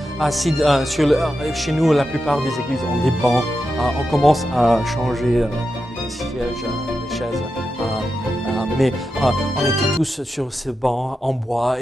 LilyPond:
<<
  \new Staff \with { instrumentName = "Violin section" } { \time 2/4 \key c \dorian \tempo 4 = 133 c'''4 f'''8 ees'''8 | d'''4. r8 | \key bes \major g''4 c'''8 bes''8 | a''4 d'''8 c'''8 |
g''4 c'''8 a''8 | bes''4 r4 | bes''4 ees'''8 d'''8 | c'''4. r8 |
a''4 c'''8 bes''8 | a''4. r8 | \key d \phrygian c'''4 g'''8 f'''8 | }
  \new Staff \with { instrumentName = "Violin section" } { \time 2/4 \key c \dorian d''2~ | d''4 f''4 | \key bes \major ees''2 | c''4 d''4 |
ees''4 c''4 | d''4. r8 | <f' d''>8 <f' d''>8 <f' c''>8 <f' c''>8 | <f' d''>8 <f' d''>8 <f' d''>8 <f' d''>8 |
<f' c''>8 <f' c''>8 <bes' c''>8 <bes' c''>8 | <a' c''>8 <a' c''>8 <a' c''>8 <a' c''>8 | \key d \phrygian <a' d''>8 <a' d''>8 <g' d''>8 <g' d''>8 | }
  \new Staff \with { instrumentName = "Viola section" } { \time 2/4 \key c \dorian << { g'2~ | g'2 | \key bes \major g'8 bes'8 g'8 bes'8 | f'8 a'8 f'8 bes'8 |
g'8 ees'8 a'8 c''8 | bes'8 d''8 bes'8 d''8 | d'8 d'8 f'8 f'8 | f'8 f'8 f'8 f'8 |
f'8 f'8 e'8 e'8 | f'8 f'8 f'8 f'8 | \key d \phrygian d'8 d'8 d'8 d'8 | } \\ { ees'2 | d'4 ees'4 | bes8 ees'8 bes8 ees'8 | c'8 ees'8 bes8 d'8 |
ees'8 c'8 f'8 ees'8 | f'8 d'8 f'8 d'8 | bes8 bes8 a8 a8 | bes8 bes8 bes8 bes8 |
c'8 c'8 c'8 c'8 | c'8 c'8 c'8 c'8 | a8 a8 bes8 bes8 | } >> }
  \new Staff \with { instrumentName = "Cello section" } { \time 2/4 \key c \dorian c2 | b,4 c4 | \key bes \major ees,2 | f,4 bes,4 |
ees,4 f,4 | bes,4. r8 | bes4 ees'8 d'8 | c'4. r8 |
a4 c'8 bes8 | a4. r8 | \key d \phrygian c'4 g'8 f'8 | }
  \new Staff \with { instrumentName = "Double bass section" } { \clef bass \time 2/4 \key c \dorian c,2 | b,,4 c,4 | \key bes \major ees,2 | f,,4 bes,,4 |
ees,4 f,,4 | bes,,4. r8 | bes,,8 bes,,8 c,8 c,8 | bes,,8 bes,,8 bes,,8 bes,,8 |
f,,8 f,,8 g,,8 g,,8 | f,,8 f,,8 f,,8 f,,8 | \key d \phrygian fis,,4 g,,4 | }
>>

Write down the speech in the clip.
assis euh, euh, chez nous, la plupart des églises ont des bancs. on commence à changer avec des sièges, des chaises. mais on était tous sur ces bancs en bois.